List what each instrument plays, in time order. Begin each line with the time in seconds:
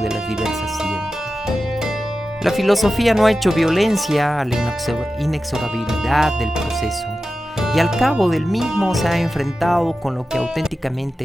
Already playing: upright bass D2
0.11 bouzouki F4
0.38 bouzouki F4
0.44 bouzouki D#4, frame drum
0.80 bouzouki D#4
1.12 bouzouki D4
1.44 upright bass A1, bouzouki C4, frame drum
1.81 bouzouki D4, frame drum
2.42 bouzouki D4
2.49 bouzouki C4, frame drum
2.76 bouzouki A3
2.81 upright bass A1, bouzouki A#3, frame drum
3.17 bouzouki C4
3.50 bouzouki D4, frame drum
3.59 bouzouki D4
3.68 bouzouki D4
3.75 bouzouki D4
3.82 bouzouki D4
3.90 bouzouki D4
3.97 bouzouki D4
4.03 bouzouki D4
4.11 bouzouki D4
4.50 upright bass D2, bouzouki D4, darbuka dum, frame drum
4.86 darbuka tek, frame drum
5.20 darbuka ka
5.53 bouzouki D#4, darbuka tek, frame drum
5.86 upright bass D2, bouzouki D#4, darbuka dum, frame drum
6.05 darbuka ka
6.22 bouzouki F4
6.55 bouzouki F4, darbuka tek, frame drum
6.62 bouzouki D#4
6.70 bouzouki F4
6.90 darbuka ka
7.23 bouzouki D#4
7.56 upright bass A1, bouzouki D4, darbuka dum, frame drum
7.91 bouzouki F4, darbuka tek, frame drum
8.25 darbuka ka
8.60 bouzouki D#4, darbuka tek, frame drum
8.92 upright bass A1, darbuka dum, frame drum
8.97 bouzouki D4
9.01 bouzouki C4
9.11 bouzouki D4
9.62 darbuka tek, frame drum
9.97 darbuka ka
10.31 bouzouki E4, darbuka ka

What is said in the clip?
de las diversas ciencias. La filosofía no ha hecho violencia a la inexorabilidad del proceso, y al cabo del mismo se ha enfrentado con lo que auténticamente